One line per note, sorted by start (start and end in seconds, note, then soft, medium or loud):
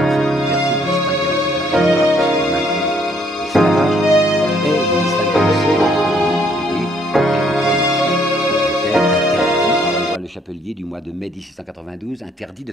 0.00 0.84 C#3 medium
0.00 1.25 C#3 soft
0.00 0.83 F3 medium
0.00 0.83 G#3 medium
0.00 1.65 C#4 medium
0.00 0.84 D#4 medium
0.00 1.65 D#4 medium
0.00 0.85 F4 medium
0.00 1.65 F4 medium
0.00 1.65 G#4 medium
0.00 7.11 G#4 soft
0.00 7.11 F5 soft
0.00 3.52 C#6 soft
0.00 7.11 D#6 medium
0.40 0.82 F5 medium
0.83 1.29 F3 soft
0.83 1.29 G#3 soft
0.83 1.28 D#4 soft
0.83 1.27 F4 soft
0.83 1.71 C#5 medium
1.29 1.74 G#3 soft
1.29 1.74 D#4 soft
1.29 1.74 F4 soft
1.73 2.64 C#3 medium
1.73 2.64 F3 medium
1.73 2.65 G#3 medium
1.73 2.16 C#4 soft
1.73 2.16 D#4 soft
1.73 2.65 D#4 medium
1.73 2.17 F4 soft
1.73 2.66 F4 medium
1.73 2.17 A#4 medium
1.73 2.19 D#5 medium
2.18 3.47 C#4 soft
2.18 3.47 D#4 soft
2.18 3.48 F4 soft
2.18 3.48 A#4 medium
2.18 3.10 F5 medium
2.64 3.09 F3 soft
2.64 3.10 G#3 soft
2.64 3.09 D#4 soft
2.64 3.07 F4 soft
3.09 3.54 G#3 soft
3.09 3.55 D#4 soft
3.09 3.54 F4 soft
3.54 4.45 G#2 medium
3.54 4.86 G#2 medium
3.54 4.48 D#3 medium
3.54 4.44 F3 medium
3.54 4.45 G#3 medium
3.54 5.26 C4 medium
3.54 4.45 C4 medium
3.54 5.26 D#4 medium
3.54 4.46 F4 medium
3.54 5.27 F4 medium
3.54 5.27 G#4 medium
3.54 7.11 C6 medium
4.02 4.43 D#5 medium
4.45 4.90 F3 soft
4.45 4.90 G#3 soft
4.45 4.90 C4 soft
4.45 4.89 F4 soft
4.45 5.36 C5 medium
4.90 5.35 F3 soft
4.90 5.35 G#3 soft
4.90 5.36 C4 soft
4.90 5.35 F4 soft
5.34 6.25 G#2 medium
5.34 6.28 D#3 medium
5.34 6.24 F3 medium
5.34 6.25 G#3 medium
5.34 5.77 C4 medium
5.34 6.25 C4 medium
5.34 5.78 D#4 medium
5.34 5.78 F4 soft
5.34 6.26 F4 medium
5.34 5.78 G#4 medium
5.34 5.81 A#4 medium
5.80 7.07 C4 soft
5.80 7.08 D#4 soft
5.80 7.08 F4 soft
5.80 7.08 G#4 medium
5.80 6.71 G#4 medium
6.25 6.70 F3 soft
6.25 6.70 G#3 soft
6.25 6.69 C4 soft
6.25 6.68 F4 soft
6.69 7.14 F3 soft
6.69 7.14 G#3 soft
6.69 7.15 C4 soft
6.69 7.14 F4 soft
7.14 8.04 C#3 medium
7.14 8.45 C#3 medium
7.14 8.04 F3 medium
7.14 8.04 G#3 medium
7.14 8.85 C#4 medium
7.14 8.85 D#4 medium
7.14 8.05 D#4 medium
7.14 8.85 F4 medium
7.14 8.06 F4 medium
7.14 10.16 G#4 medium
7.14 8.85 G#4 medium
7.14 10.16 F5 medium
7.14 8.92 C#6 medium
7.14 10.16 D#6 medium
7.60 8.01 F5 medium
8.04 8.49 F3 soft
8.04 8.49 G#3 medium
8.04 8.49 D#4 soft
8.04 8.47 F4 medium
8.04 8.94 C#5 medium
8.49 8.93 G#3 soft
8.49 8.94 D#4 soft
8.49 8.94 F4 soft
8.93 9.83 C#3 medium
8.93 9.82 F3 medium
8.93 9.83 G#3 medium
8.93 9.36 C#4 medium
8.93 9.36 D#4 soft
8.93 9.84 D#4 medium
8.93 9.36 F4 medium
8.93 9.84 F4 medium
8.93 9.37 A#4 medium
8.93 9.35 D#5 medium
8.93 10.16 C6 medium
9.38 10.16 C#4 soft
9.38 10.16 D#4 soft
9.38 10.16 F4 soft
9.38 10.16 A#4 medium
9.38 10.16 F5 medium
9.82 10.16 F3 soft
9.82 10.16 G#3 soft
9.82 10.16 D#4 soft
9.82 10.16 F4 medium